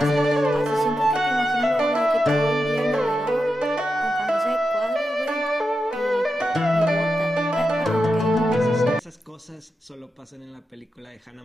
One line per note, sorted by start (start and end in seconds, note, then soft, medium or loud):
0.00 1.94 D3 medium
0.00 0.08 D4 medium
0.00 0.38 D5 medium
0.09 0.16 D4 medium
0.17 0.23 D4 medium
0.24 0.30 D4 soft
0.31 0.36 D4 medium
0.36 0.44 D4 soft
0.36 0.67 B4 medium
0.45 0.51 D4 medium
0.52 0.59 D4 medium
0.66 1.11 A3 medium
0.66 0.97 A4 medium
0.99 1.14 A5 medium
1.15 1.75 F#4 medium
1.15 1.64 F#5 medium
1.63 1.80 E5 medium
1.79 1.94 D4 medium
1.79 1.95 D5 medium
1.95 2.25 E4 medium
1.95 2.28 E5 medium
2.26 4.27 D3 medium
2.26 2.74 D4 medium
2.26 2.94 D5 medium
2.77 2.93 B3 medium
2.93 3.25 A3 medium
2.93 3.29 A4 medium
3.27 3.58 B3 medium
3.27 3.63 B4 medium
3.61 3.77 D4 medium
3.61 3.80 D5 medium
3.77 4.25 F#4 medium
3.77 4.30 F#5 medium
4.28 5.24 E4 medium
4.28 4.97 E5 medium
4.95 5.27 D5 medium
5.27 5.89 D4 medium
5.27 5.61 D5 medium
5.60 5.92 A4 medium
5.92 6.37 B3 medium
5.92 6.26 B4 medium
6.25 6.43 D5 medium
6.40 6.55 F#4 medium
6.40 6.58 F#5 medium
6.55 8.03 E3 medium
6.55 6.80 E4 medium
6.55 6.90 E5 medium
6.81 6.86 E4 medium
6.87 7.34 D4 medium
6.87 7.54 D5 medium
7.37 7.52 D4 medium
7.53 7.69 E4 medium
7.53 7.68 E5 medium
7.68 7.85 D4 medium
7.68 7.74 E5 medium
7.73 7.90 D5 medium
7.86 8.99 A2 medium
7.86 8.18 A3 medium
7.86 8.20 A4 medium
8.04 8.99 E3 soft
8.19 8.54 A2 medium
8.19 8.51 A3 medium
8.19 8.99 A3 soft
8.19 8.55 A4 medium
8.19 8.53 A4 medium
8.37 8.99 B3 soft
8.52 8.89 B2 medium
8.52 8.84 B3 medium
8.52 8.99 E4 soft
8.52 8.87 B4 medium
8.52 8.89 B4 medium
8.86 8.99 D3 medium
8.86 8.99 D4 medium
8.86 8.99 D5 medium